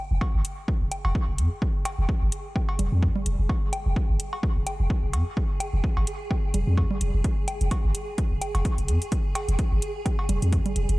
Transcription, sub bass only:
0.11 F1
0.34 G#1
0.81 F1
1.05 F1
1.28 F1
1.38 F2
1.99 F1
2.22 G#1
2.79 F1
2.92 F2
3.26 F1
3.39 F1
3.86 F1
4.09 G#1
4.56 F1
4.80 F1
5.03 F1
5.13 F2
5.73 F1
5.97 G#1
6.54 F1
6.67 F2
7.01 F1
7.14 F1
7.61 F1
7.84 G#1
8.31 F1
8.55 F1
8.78 F1
8.88 F2
9.49 F1
9.72 G#1
10.29 F1
10.42 F2
10.76 F1
10.89 F1

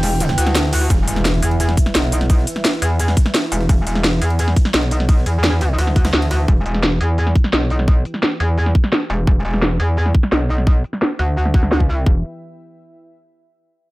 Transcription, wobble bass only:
Already playing: E1
0.38 D2
0.90 E1
1.08 E1
1.42 E2
1.95 B1
2.82 E2
3.52 E1
3.87 E1
4.22 E2
4.74 B1
5.26 E2
5.79 D2
6.13 D2
6.48 E1
6.66 E1
7.01 E2
7.53 B1
8.40 E2
9.10 E1
9.27 E1
9.45 E1
9.80 E2
10.32 B1
11.19 D2
11.80 C#2
12.06 E1

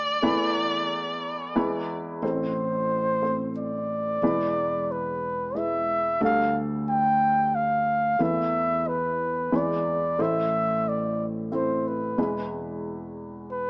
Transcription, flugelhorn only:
2.25 C5
3.58 D5
4.92 B4
5.57 E5
6.25 F5
6.89 G5
7.55 F5
8.23 E5
8.88 B4
9.56 D5
10.22 E5
10.89 D5
11.55 C5
11.88 B4
13.52 B4

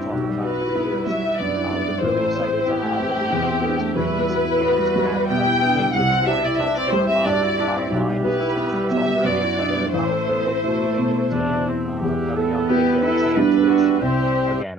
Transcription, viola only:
Already playing: C4
0.12 F#3
0.29 G3
0.44 B3
0.61 E4
0.76 B3
0.92 G3
1.07 F#3
1.24 G3
1.39 B3
1.56 E4
1.72 B3
1.88 G3
2.04 E3
2.19 A3
2.36 B3
2.52 C4
2.68 B3
2.83 A3
3.00 E3
3.15 A3
3.32 B3
3.47 C4
3.63 B3
3.79 A3
3.96 F#3
4.12 G3
4.28 B3
4.45 E4
4.61 B3
4.77 G3
4.95 F#3
5.12 G3
5.29 B3
5.46 E4
5.62 B3
5.78 G3
5.94 G3
6.11 C4
6.27 D4
6.44 E4
6.60 D4
6.77 C4
6.93 G3
7.10 C4
7.26 D4
7.43 E4
7.60 D4
7.76 C4
7.92 F#3
8.09 G3
8.25 B3
8.40 E4
8.56 B3
8.73 G3
8.90 F#3
9.07 G3
9.24 B3
9.41 E4
9.60 B3
9.77 G3
9.93 E3
10.12 A3
10.29 B3
10.46 C4
10.64 A3
11.33 D4
11.68 C4
12.03 G4
12.37 A4
12.69 B4
13.36 B4
14.01 C5

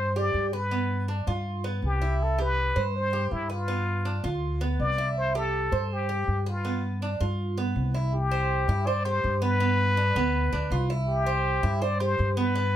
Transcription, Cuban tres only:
Already playing: C5
0.16 G4
0.53 B4
0.71 B3
1.08 D4
1.27 F4
1.64 B3
2.02 E4
2.38 G4
2.76 C5
3.13 G4
3.50 B4
3.68 B3
4.05 D4
4.24 F4
4.61 B3
4.98 E4
5.35 G4
5.72 C5
6.09 G4
6.46 B4
6.65 B3
7.02 D4
7.21 F4
7.58 B3
7.94 E4
8.31 C5
8.69 E4
8.87 C5
9.05 G4
9.42 B3
9.60 B3
9.97 D4
10.16 B3
10.53 D4
10.72 F4
10.90 E4
11.26 C5
11.63 E4
11.82 C5
12.00 G4
12.37 B3
12.55 B3

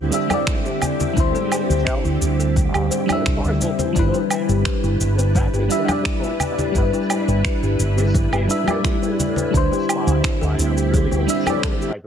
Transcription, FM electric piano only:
Already playing: G3 D4 E4 C5
0.11 G3 D4 E4 E5
0.27 G3 D4
0.32 E4 D5
1.14 G3 D4
1.18 E4 C5
3.06 G3 D4
3.10 E4 E5
3.93 G3 D4
3.97 E4 B4
5.68 G3 D4 E4 E5
5.85 G3 D4
5.90 E4 D5
6.72 G3 D4
6.76 E4 B4
8.48 G3 D4 E4 E5
8.64 G3 D4
8.68 E4 D5
9.51 G3 D4
9.55 E4 C5
11.27 G3 D4 E4 E5
11.44 G3 D4
11.48 E4 D5

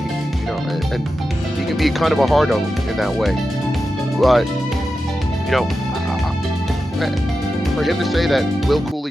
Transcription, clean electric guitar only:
0.09 A4 C5 F5
0.22 muted clean electric guitar stroke
0.34 muted clean electric guitar stroke
0.46 A4 C5 F5
0.59 A4 C5 F5
0.72 muted clean electric guitar stroke
0.83 A4 C5 G5
0.96 muted clean electric guitar stroke
1.08 muted clean electric guitar stroke
1.20 A4 C5 G5
1.32 muted clean electric guitar stroke
1.44 F4 B4 E5
1.55 F4 B4 E5
1.68 muted clean electric guitar stroke
1.92 muted clean electric guitar stroke
2.05 F4 B4 E5
2.17 muted clean electric guitar stroke
2.29 muted clean electric guitar stroke
2.40 F4 B4 E5
2.52 F4 B4 E5
2.64 muted clean electric guitar stroke
2.77 muted clean electric guitar stroke
2.88 F4 B4 E5
3.00 F4 B4 E5
3.13 muted clean electric guitar stroke
3.26 muted clean electric guitar stroke
3.37 A4 D5 E5
3.49 A4 D5 E5
3.62 muted clean electric guitar stroke
3.85 muted clean electric guitar stroke
3.97 A4 D5 E5
4.10 muted clean electric guitar stroke
4.22 muted clean electric guitar stroke
4.34 A4 D5 E5
4.46 A4 D5 E5
4.59 muted clean electric guitar stroke
4.71 A4 D5 G5
4.83 muted clean electric guitar stroke
4.95 muted clean electric guitar stroke
5.07 A4 D5 G5
5.20 muted clean electric guitar stroke
5.32 G4 A4 E5
5.44 G4 A4 E5
5.57 muted clean electric guitar stroke
5.82 muted clean electric guitar stroke
5.95 G4 A4 E5
6.07 muted clean electric guitar stroke
6.19 muted clean electric guitar stroke
6.31 muted clean electric guitar stroke
6.44 G4 A4 E5
6.55 G4 A4 E5
6.68 G4 A4 F5
6.80 muted clean electric guitar stroke
6.93 muted clean electric guitar stroke
7.04 A4 B4 G5
7.16 muted clean electric guitar stroke
7.29 A4 B4 F5
7.41 A4 B4 F5
7.53 muted clean electric guitar stroke
7.78 muted clean electric guitar stroke
7.90 A4 B4 F5
8.02 muted clean electric guitar stroke
8.15 muted clean electric guitar stroke
8.26 A4 B4 F5
8.38 A4 B4 F5
8.51 muted clean electric guitar stroke
8.62 A4 B4 G5
8.74 muted clean electric guitar stroke
8.87 muted clean electric guitar stroke

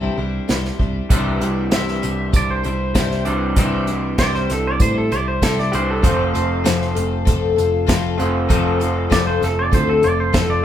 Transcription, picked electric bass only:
0.18 C2
0.50 C2
0.80 C2
1.10 C2
1.41 C2
1.72 C2
2.04 C2
2.33 C2
2.65 C2
2.95 C2
3.27 C2
3.57 C2
4.18 C2
4.50 C2
4.80 A2
5.12 C2
5.42 C2
5.74 C2
6.03 F1
6.35 F1
6.66 F1
6.96 F1
7.27 F1
7.58 F1
7.88 F1
8.19 F1
8.50 F1
9.11 F1
9.42 F1
9.73 D2
10.03 F1
10.34 F1

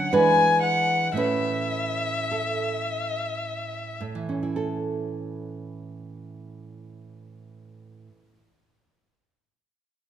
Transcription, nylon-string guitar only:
Already playing: C#5
0.13 E3 G#3 D4 B4
1.13 A2 A3 C#4
1.17 B4
2.31 A4
4.01 A2
4.15 E3
4.29 C#4
4.43 E4
4.56 A4

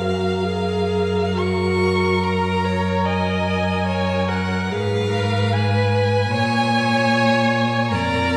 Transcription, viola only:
0.01 F#4
0.44 G#4
1.37 F#4
2.25 A#4
2.65 C#5
3.06 D#5
3.87 C#5
4.29 A#4
4.71 G#4
5.09 A#4
5.52 B4
6.31 C#5
7.92 A#4

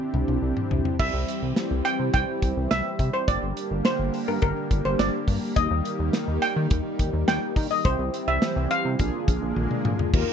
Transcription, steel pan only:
0.99 E5
1.85 G5
2.14 G5
2.71 E5
3.14 C5
3.28 D5
3.85 C5
4.28 A#4
4.42 A#4
4.85 C5
4.99 D5
5.56 D#5
6.42 G5
7.28 G5
7.71 D#5
7.85 C5
8.28 E5
8.71 F5

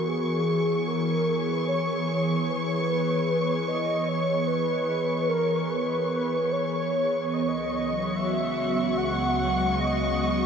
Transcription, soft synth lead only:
0.08 G#4
0.88 A#4
1.47 B4
1.68 C#5
2.49 B4
3.68 D#5
4.08 C#5
4.47 B4
5.29 A#4
5.70 B4
6.52 C#5
7.34 D#5
7.41 C#5
7.48 D#5
8.16 E5
8.98 F#5
9.79 D#5

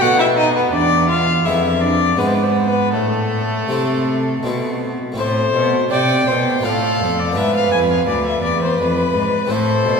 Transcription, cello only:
0.01 B2
0.73 E2
1.45 F2
2.18 G#2
2.93 A2
3.68 C3
4.43 B2
5.17 A2
5.54 B2
5.92 C3
6.28 B2
6.64 A2
7.00 F2
7.36 G#2
7.72 F2
8.07 D2
8.42 E2
8.78 F2
9.13 G#2
9.49 A2
9.85 B2

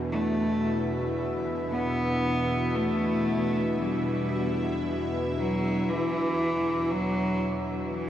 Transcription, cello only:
0.11 A3
1.72 B3
2.75 A3
3.80 G3
5.38 F#3
5.89 E3
6.91 F#3
7.95 E3

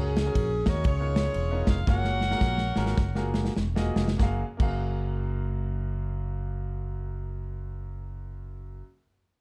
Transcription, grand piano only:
Already playing: C#3 F#4 A#4 C#5
0.25 F#4 A#4 C#5
0.66 F#4 A#4 D#5
0.84 C#3
1.00 B3 D#4 F4 A#4 C#5
1.51 B3 D#4 F4 A#4 C#5
1.87 A#3 F4 F#4 G#4 C#5
2.30 A#3 F4 F#4 G#4 A#4
2.76 A#3 F4 F#4 G#4 A#4
3.15 A#3 F4 F#4 G#4 A#4
3.75 A#3 F4 F#4 G#4 D#5
4.17 F#2 A#3 F#4 G#4
4.23 F5
4.57 F#2 A#3 F#4 G#4
4.63 F5

